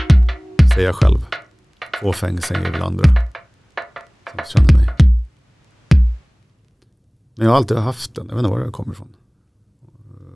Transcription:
0.00 0.10 F5 medium
0.10 kick loud
0.10 closed hi-hat medium
0.29 closed hi-hat soft
0.59 kick medium
0.59 closed hi-hat soft
0.71 closed hi-hat medium
1.02 kick medium
1.32 closed hi-hat medium
1.82 closed hi-hat soft
1.93 closed hi-hat medium
2.12 closed hi-hat soft
2.43 closed hi-hat soft
2.55 closed hi-hat medium
2.65 closed hi-hat medium
2.74 closed hi-hat soft
2.75 closed hi-hat soft
3.04 kick loud
3.04 closed hi-hat soft
3.16 closed hi-hat medium
3.35 closed hi-hat soft
3.77 closed hi-hat medium
3.96 closed hi-hat soft
4.27 closed hi-hat soft
4.39 closed hi-hat medium
4.57 kick medium
4.57 closed hi-hat soft
4.69 kick medium
4.88 closed hi-hat soft
5.00 kick loud
5.91 kick loud

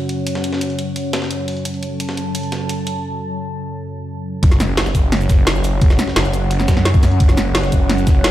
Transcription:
0.00 4.39 F#3 medium
0.00 4.39 C#4 medium
0.00 4.39 C#5 medium
0.00 1.64 F#5 medium
0.09 closed hi-hat medium
0.27 closed hi-hat medium
0.35 snare soft
0.44 closed hi-hat medium
0.53 snare soft
0.61 closed hi-hat medium
0.70 closed hi-hat soft
0.79 closed hi-hat medium
0.96 closed hi-hat medium
1.13 snare loud
1.13 closed hi-hat medium
1.22 snare soft
1.31 closed hi-hat medium
1.48 closed hi-hat medium
1.48 open hi-hat medium
1.57 closed hi-hat soft
1.65 4.42 A5 medium
1.65 closed hi-hat medium
1.74 closed hi-hat soft
1.83 closed hi-hat medium
2.00 closed hi-hat medium
2.09 snare soft
2.17 closed hi-hat medium
2.35 closed hi-hat medium
2.35 open hi-hat medium
2.43 closed hi-hat soft
2.52 snare soft
2.52 closed hi-hat medium
2.69 closed hi-hat medium
2.87 closed hi-hat medium
4.43 4.93 F#1 loud
4.43 8.31 F#3 medium
4.43 8.31 C#4 medium
4.43 8.31 C#5 medium
4.43 8.31 F#5 medium
4.43 kick loud
4.43 closed hi-hat medium
4.43 closed hi-hat loud
4.51 snare soft
4.51 closed hi-hat soft
4.51 shaker soft
4.60 snare medium
4.60 closed hi-hat medium
4.60 shaker medium
4.77 snare loud
4.77 closed hi-hat medium
4.77 closed hi-hat loud
4.86 snare medium
4.86 shaker soft
4.95 5.28 F#1 loud
4.95 kick medium
4.95 closed hi-hat medium
4.95 shaker medium
5.12 snare medium
5.12 closed hi-hat loud
5.12 open hi-hat medium
5.21 closed hi-hat soft
5.21 shaker soft
5.29 5.45 F#1 loud
5.29 kick loud
5.29 snare soft
5.29 closed hi-hat medium
5.29 shaker medium
5.47 5.97 F#1 loud
5.47 snare loud
5.47 closed hi-hat loud
5.47 closed hi-hat medium
5.55 shaker soft
5.64 closed hi-hat medium
5.64 open hi-hat medium
5.64 shaker medium
5.81 kick loud
5.81 closed hi-hat loud
5.81 closed hi-hat medium
5.90 snare soft
5.90 snare medium
5.90 shaker soft
5.99 snare medium
5.99 closed hi-hat medium
5.99 shaker medium
6.08 snare soft
6.16 6.67 F#1 loud
6.16 snare loud
6.16 closed hi-hat medium
6.25 closed hi-hat soft
6.25 shaker soft
6.33 closed hi-hat medium
6.33 shaker medium
6.51 closed hi-hat medium
6.60 snare soft
6.60 shaker soft
6.68 7.19 F#2 loud
6.68 kick medium
6.68 snare loud
6.68 closed hi-hat medium
6.68 shaker medium
6.77 snare soft
6.85 snare loud
6.85 closed hi-hat loud
6.85 closed hi-hat medium
6.94 kick loud
6.94 shaker soft
7.03 snare soft
7.03 open hi-hat medium
7.03 shaker medium
7.12 closed hi-hat soft
7.20 7.71 F#1 loud
7.20 kick loud
7.20 closed hi-hat medium
7.29 snare soft
7.29 closed hi-hat soft
7.29 shaker soft
7.37 snare soft
7.37 closed hi-hat medium
7.37 shaker medium
7.55 snare loud
7.55 closed hi-hat loud
7.55 closed hi-hat medium
7.63 snare medium
7.63 shaker soft
7.72 8.05 F#1 loud
7.72 kick medium
7.72 closed hi-hat medium
7.72 shaker medium
7.90 snare medium
7.90 closed hi-hat medium
7.90 open hi-hat medium
7.98 closed hi-hat soft
7.98 shaker soft
8.07 8.23 F#1 loud
8.07 kick loud
8.07 snare soft
8.07 closed hi-hat medium
8.07 shaker medium
8.24 8.31 F#1 loud
8.24 snare loud
8.24 closed hi-hat medium

